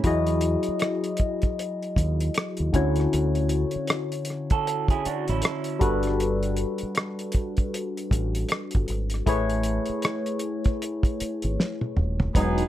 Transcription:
0.04 0.55 E2 medium
0.04 2.69 F#3 medium
0.04 2.69 E4 medium
0.04 2.70 F#4 medium
0.04 2.70 G#4 medium
0.04 2.71 D#5 medium
0.04 kick medium
0.04 closed hi-hat medium
0.27 closed hi-hat soft
0.41 closed hi-hat medium
0.63 closed hi-hat soft
0.68 muted fingered electric bass stroke soft
0.79 cross-stick medium
0.79 closed hi-hat medium
1.04 closed hi-hat soft
1.17 kick medium
1.17 closed hi-hat medium
1.42 kick medium
1.42 closed hi-hat soft
1.59 closed hi-hat medium
1.83 closed hi-hat soft
1.96 2.28 D#2 medium
1.96 kick medium
1.96 closed hi-hat medium
2.20 closed hi-hat medium
2.34 cross-stick loud
2.34 closed hi-hat medium
2.57 2.72 D#2 medium
2.57 closed hi-hat soft
2.72 3.06 D2 medium
2.72 5.77 D3 medium
2.72 5.77 C#4 medium
2.72 5.77 E4 medium
2.72 5.78 F#4 medium
2.72 5.78 C#5 medium
2.72 kick medium
2.72 closed hi-hat medium
2.96 closed hi-hat soft
3.00 cross-stick soft
3.13 3.64 D2 medium
3.13 closed hi-hat medium
3.35 closed hi-hat soft
3.49 closed hi-hat medium
3.71 closed hi-hat soft
3.76 muted fingered electric bass stroke soft
3.87 cross-stick medium
3.87 closed hi-hat medium
4.12 closed hi-hat soft
4.25 closed hi-hat medium
4.30 cross-stick soft
4.50 4.88 F#4 medium
4.50 4.88 A4 medium
4.50 kick medium
4.50 closed hi-hat soft
4.67 closed hi-hat medium
4.88 5.05 E4 medium
4.88 5.04 G#4 medium
4.88 kick medium
4.88 closed hi-hat soft
5.05 5.27 D4 medium
5.05 5.27 F#4 medium
5.05 muted fingered electric bass stroke soft
5.05 closed hi-hat medium
5.28 5.41 A1 medium
5.28 5.79 C#4 medium
5.28 5.79 E4 medium
5.28 closed hi-hat soft
5.42 cross-stick loud
5.42 closed hi-hat medium
5.64 closed hi-hat soft
5.79 6.64 G1 medium
5.79 8.84 G3 medium
5.79 8.84 D4 medium
5.79 8.85 F#4 medium
5.79 8.85 A4 medium
5.79 8.85 B4 medium
5.79 kick medium
5.79 closed hi-hat medium
6.03 closed hi-hat soft
6.07 cross-stick soft
6.20 closed hi-hat medium
6.43 closed hi-hat soft
6.57 closed hi-hat medium
6.78 closed hi-hat soft
6.83 muted fingered electric bass stroke soft
6.95 cross-stick medium
6.95 closed hi-hat medium
7.19 closed hi-hat soft
7.32 kick medium
7.32 closed hi-hat medium
7.57 kick medium
7.57 closed hi-hat soft
7.74 closed hi-hat medium
7.97 closed hi-hat soft
8.11 8.43 A1 medium
8.11 kick medium
8.11 closed hi-hat medium
8.35 closed hi-hat medium
8.49 cross-stick medium
8.49 closed hi-hat medium
8.71 kick medium
8.71 closed hi-hat medium
8.76 8.87 G1 medium
8.88 9.21 G#1 medium
8.88 closed hi-hat medium
9.10 closed hi-hat soft
9.14 cross-stick soft
9.26 9.78 A1 medium
9.26 12.30 A3 medium
9.26 12.31 E4 medium
9.26 12.31 G#4 medium
9.26 12.32 B4 medium
9.26 12.32 C#5 medium
9.26 kick medium
9.26 closed hi-hat medium
9.50 closed hi-hat soft
9.63 closed hi-hat medium
9.86 muted fingered electric bass stroke soft
9.86 closed hi-hat soft
10.02 cross-stick medium
10.02 closed hi-hat medium
10.26 closed hi-hat soft
10.39 closed hi-hat medium
10.64 kick medium
10.64 closed hi-hat soft
10.82 closed hi-hat medium
11.03 kick medium
11.03 closed hi-hat soft
11.20 muted fingered electric bass stroke soft
11.20 closed hi-hat medium
11.42 11.56 G#1 medium
11.42 closed hi-hat medium
11.60 snare medium
11.81 high tom medium
11.97 12.29 D#1 medium
11.97 mid tom medium
12.20 floor tom medium
12.35 12.67 E1 loud
12.35 12.68 E3 medium
12.35 12.68 F#3 medium
12.35 12.68 G#3 medium
12.35 12.68 B3 medium
12.35 12.68 D#4 medium
12.35 12.68 F#4 medium
12.35 12.68 G#4 medium
12.35 kick loud
12.35 closed hi-hat medium
12.58 closed hi-hat medium

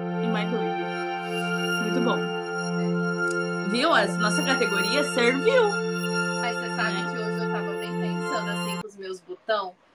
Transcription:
0.00 7.47 F3 medium
0.00 7.49 F4 medium
0.00 8.82 A4 medium
0.00 3.89 G5 medium
0.00 7.51 F6 medium
3.65 8.82 A5 medium
7.48 8.82 F3 medium
7.48 8.82 C6 medium
8.30 8.82 C5 medium

